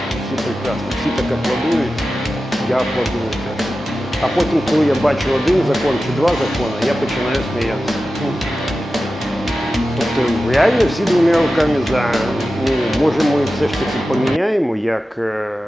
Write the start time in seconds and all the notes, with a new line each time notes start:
Already playing: C1
0.10 C2 G2 C3, kick, ride
0.36 C1 C2 G2 C3, snare, ride
0.64 G1 C2 G2 C3, ride
0.90 D#1 D#2 A#2 D#3, kick, ride
1.17 D#2 A#2 D#3, kick, ride
1.44 D#1 D#2 A#2 D#3, snare, ride
1.71 D#1 D#2 A#2 D#3, ride
1.98 C1 C2 G2 C3, kick, ride
2.25 C2 G2 C3, kick, ride
2.51 C1 C2 G2 C3, snare, ride
2.78 G1 C2 G2 C3, ride
3.05 C1 C2 G2 C3, kick, ride
3.32 C2 G2 C3, kick, ride
3.59 G1 C2 G2 C3, snare, ride
3.85 C1 C2 G2 C3, ride
4.13 C1 C2 G2 C3, kick, ride
4.40 C2 G2 C3, kick, ride
4.67 C1 C2 G2 C3, snare, ride
4.94 G1 C2 G2 C3, ride
5.21 G1 G2 D3 G3, kick, ride
5.47 G2 D3 G3, kick, ride
5.74 G#1 G#2 D#3 G#3, snare, ride
6.01 B1 G#2 D#3 G#3, ride
6.28 C1 C2 G2 C3 D#3 G3 D#4 G4, kick, crash
6.54 C2 G2 C3, kick, ride
6.81 C1 C2 G2 C3, snare, ride
7.08 G1 C2 G2 C3, ride
7.35 C1 C2 G2 C3, kick, ride
7.61 C2 G2 C3, kick, ride
7.87 G1 C2 G2 C3, snare, ride
8.14 C1 C2 G2 C3, ride
8.41 C1 C2 G2 C3, kick, ride
8.68 C2 G2 C3, kick, ride
8.94 C1 C2 G2 C3, snare, ride
9.20 G1 C2 G2 C3, ride
9.47 D#1 D#2 A#2 D#3 A#3 D#4, kick, ride
9.74 D#2 A#2 D#3, kick, ride
10.00 D#1 D#2 A#2 D#3, snare, ride
10.26 D#1 D#2 A#2 D#3, ride
10.53 C1 C2 G2 C3 D#3 G3 D#4 G4, kick, ride
10.80 C2 G2 C3, kick, ride
11.07 C1 C2 G2 C3, snare, ride
11.34 G1 C2 G2 C3, ride
11.60 C1 C2 G2 C3, kick, ride
11.87 C2 G2 C3, kick, ride
12.13 G1 C2 G2 C3, snare, ride
12.39 C1 C2 G2 C3, ride
12.66 C1 C2 G2 C3, kick, ride
12.93 C2 G2 C3, kick, ride
13.20 C1 C2 G2 C3, snare, ride
13.46 F#1 C2 G2 C3, ride
13.73 G1 G2 D3 G3, kick, snare
13.87 snare
13.99 G2 D3 G3
14.14 high tom
14.26 G#1 G#2 D#3 G#3, mid tom